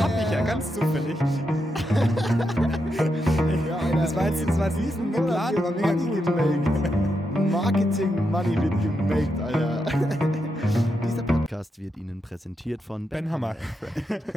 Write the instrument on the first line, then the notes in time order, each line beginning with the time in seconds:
cello
0.27 G#2
0.39 D#2
0.81 D#3
1.21 C#3
1.48 D#3
1.90 G#2
2.02 A#2
2.29 A#2
2.57 D#2
2.99 D#3
3.26 D#2
3.38 D#3
3.81 D#2
3.93 D#3
4.20 D#2
4.48 E2
5.18 E3
5.57 F3
5.84 E3
6.27 F3
6.39 D3
6.66 D2
6.93 G2
7.36 G3
7.63 G2
7.75 G3
8.02 G3
8.17 G#2
8.45 A#2
8.57 F2
8.72 G#2
8.99 G2
9.11 D#2
9.54 D#3
9.94 C#3
10.21 D#3
10.63 G#2
10.75 A#2
11.02 A#2
11.29 D#2